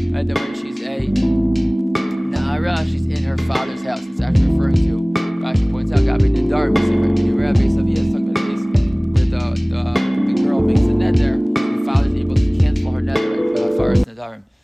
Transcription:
Already playing: F1 A3 B3 D4 F4
0.36 cross-stick, closed hi-hat
0.76 closed hi-hat
0.99 G1
1.07 G3
1.12 A1 B3, closed hi-hat
1.17 C4
1.22 E4
1.56 closed hi-hat
1.95 cross-stick, closed hi-hat
2.35 E1, closed hi-hat
2.76 closed hi-hat
3.16 closed hi-hat
3.38 cross-stick, closed hi-hat
3.55 cross-stick, closed hi-hat
3.96 closed hi-hat
4.18 C2
4.27 F3
4.32 D2 A3, kick, closed hi-hat
4.37 C4
4.42 D4
4.49 E4
4.74 kick, closed hi-hat
5.16 cross-stick, closed hi-hat
5.54 A1, kick, closed hi-hat
5.95 D4 G4, kick, closed hi-hat
6.20 kick, closed hi-hat
6.35 C4 F4, closed hi-hat
6.58 E4 A4
6.71 G#3 A#3
6.75 F#1 C#4 F4, cross-stick, closed hi-hat
7.17 closed hi-hat
7.38 F#1
7.47 G3
7.52 F1 A3, kick, closed hi-hat
7.57 C4
7.63 E4
7.96 closed hi-hat
8.36 cross-stick, closed hi-hat
8.74 E1, kick, closed hi-hat
9.16 kick, closed hi-hat
9.40 closed hi-hat
9.56 closed hi-hat
9.95 G3 C4, cross-stick, closed hi-hat
10.17 A3 D4
10.34 C4 F4, closed hi-hat
10.57 F1 E4 A4
10.66 A3
10.71 B3, kick
10.75 G1 D4, closed hi-hat
10.81 F4
11.14 kick, closed hi-hat
11.56 cross-stick, closed hi-hat
11.94 F1, kick, closed hi-hat
12.36 kick, closed hi-hat
12.60 kick, closed hi-hat
12.76 closed hi-hat
13.15 E4 A4, cross-stick, closed hi-hat
13.38 F4 B4
13.55 A4 D5, closed hi-hat
13.79 G1 F4 B4
13.88 G3
13.93 A1 B3, kick, closed hi-hat
13.99 C4

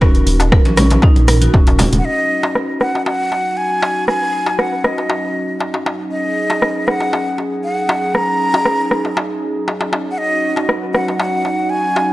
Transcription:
Already playing: D#1
0.01 C#4, kick, cross-stick, muted conga
0.15 closed hi-hat
0.27 D#1, open hi-hat, muted conga
0.40 closed hi-hat, darbuka ka, darbuka tek
0.52 A#4, kick, cross-stick
0.65 A#1 C#4, closed hi-hat, muted conga, high conga
0.77 C#4, cross-stick, open hi-hat, high conga, low conga
0.90 closed hi-hat, muted conga, darbuka ka, high conga
1.02 D#4, kick, darbuka tek
1.16 A#1, closed hi-hat, muted conga
1.28 A#4, cross-stick, open hi-hat, high conga
1.42 F#4, closed hi-hat, high conga
1.54 D#1 C#4, kick, muted conga, darbuka tek
1.67 closed hi-hat, darbuka ka
1.79 open hi-hat, muted conga, darbuka tek, low conga
1.92 D#1, closed hi-hat, low conga
1.99 F#5
2.05 F#3 C#4 D#4 F#4 D#5
2.43 darbuka ka, darbuka tek
2.55 cross-stick
2.81 F#5, cross-stick
2.95 darbuka ka
3.06 F#5, darbuka tek
3.32 darbuka ka
3.57 G#5
3.83 darbuka ka, darbuka tek
4.08 G#5, cross-stick
4.46 darbuka ka, darbuka tek
4.59 F#5, cross-stick
4.84 D#5, cross-stick
4.98 darbuka ka
5.10 darbuka tek
5.61 darbuka tek
5.74 darbuka ka
5.86 darbuka tek
6.11 G#4 D#5
6.50 darbuka ka, darbuka tek
6.62 cross-stick
6.87 F#5, cross-stick
7.01 darbuka ka
7.13 darbuka tek
7.38 darbuka ka
7.64 F#5
7.89 darbuka ka, darbuka tek
8.14 A#5, cross-stick
8.54 darbuka ka, darbuka tek
8.65 cross-stick
8.91 cross-stick
9.05 darbuka ka
9.17 darbuka tek
9.68 darbuka tek
9.81 darbuka ka
9.93 darbuka tek
10.11 F#5
10.18 F#4 D#5
10.56 darbuka ka, darbuka tek
10.69 cross-stick
10.94 F#5, cross-stick
11.08 darbuka ka
11.19 F#5, darbuka tek
11.45 darbuka ka
11.70 G#5
11.96 darbuka ka, darbuka tek

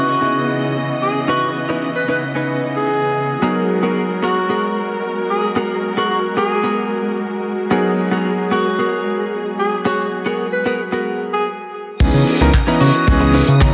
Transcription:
Already playing: C#3 E3 B3 C#4 F#4 G#4 D#5
0.21 C#4 D#4 E4 G#4
1.02 G#4
1.28 C#4 D#4 E4 F#4 B4
1.69 C#4 D#4 E4 B4
1.96 B4
2.08 C#4 D#4 E4 B4
2.35 C#4 D#4 E4 B4
2.77 G#4
3.42 F#3 G#3 B3 D#4 F#4 G#4 A#4
3.83 B3 F#4 G#4 A#4
4.22 B3 F#4 G#4 A#4
4.49 B3 F#4 G#4 A#4
5.30 G#4
5.56 B3 F#4 G#4 A#4
5.97 B3 F#4 G#4 A#4
6.11 F#4
6.37 B3 F#4 G#4 A#4
6.63 B3 F#4 G#4 A#4
7.71 F#3 B3 D#4 F#4 G#4 A#4
8.11 B3 F#4 G#4 A#4
8.51 B3 F#4 G#4 A#4
8.79 B3 F#4 G#4 A#4
9.59 G#4
9.85 B3 F#4 G#4 C#5
10.26 B3 F#4 G#4 A#4
10.53 B4
10.66 B3 F#4 G#4 A#4 B4
10.92 B3 F#4 G#4 A#4
11.33 G#4
12.00 C#2 E3 B3 C#4 D#4 G#4 D#6, kick, closed hi-hat, crash, shaker
12.14 C#3, shaker
12.27 open hi-hat, shaker
12.40 C#2 E3 B3 C#4 D#4 A#4, closed hi-hat, shaker
12.54 kick, clap, closed hi-hat, shaker
12.67 E3 B3 C#4 D#4 E4 B4 D#5 A#5, shaker
12.80 C#3 F#4, open hi-hat, shaker
12.94 closed hi-hat, shaker
13.07 C#2 E3 B3 C#4 G#4 D#5, kick, closed hi-hat, shaker
13.21 muted clean electric guitar stroke, shaker
13.34 C#4 D#4 E4 B4, open hi-hat, shaker
13.48 C#3, closed hi-hat, shaker
13.61 E3 B3 C#4 D#5 A#5, kick, clap, closed hi-hat, shaker

